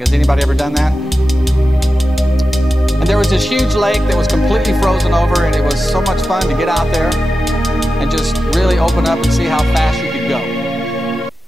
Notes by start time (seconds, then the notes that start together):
0.06 C2 C4 D#4 G4 D#5, closed hi-hat
0.24 closed hi-hat
0.41 C2, closed hi-hat
0.59 closed hi-hat
0.76 C2, closed hi-hat
1.12 C2, closed hi-hat
1.29 closed hi-hat
1.47 C2, closed hi-hat
1.82 C2, closed hi-hat
2.00 closed hi-hat
2.18 C2, closed hi-hat
2.53 C2, closed hi-hat
2.70 C2, closed hi-hat
2.88 G#1 C4 D#4 G#4, closed hi-hat
3.06 closed hi-hat
3.23 G#1, closed hi-hat
3.41 closed hi-hat
3.59 G#1, closed hi-hat
3.94 G#1, closed hi-hat
4.12 closed hi-hat
4.29 G#1, closed hi-hat
4.65 G#1, closed hi-hat
4.83 closed hi-hat
5.00 G#1, closed hi-hat
5.35 G#1, closed hi-hat
5.53 G#1, closed hi-hat
5.70 D#1 A#3 D#4 D#5, closed hi-hat
5.88 closed hi-hat
6.06 D#1, closed hi-hat
6.24 closed hi-hat
6.41 D#1, closed hi-hat
6.76 D#1, closed hi-hat
6.94 closed hi-hat
7.12 D#1, closed hi-hat
7.47 D#1, closed hi-hat
7.65 closed hi-hat
7.82 D#1, closed hi-hat
8.18 D#1, closed hi-hat
8.35 D#1, closed hi-hat
8.53 A#1 C#4 F4 C#5, closed hi-hat
8.71 closed hi-hat
8.88 A#1, closed hi-hat
9.06 closed hi-hat
9.24 A#1, closed hi-hat
9.59 A#1, closed hi-hat
9.77 closed hi-hat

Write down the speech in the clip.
Has anybody ever done that? And there was this huge lake that was completely frozen over, and it was so much fun to get out there and just really open up and see how fast you could go.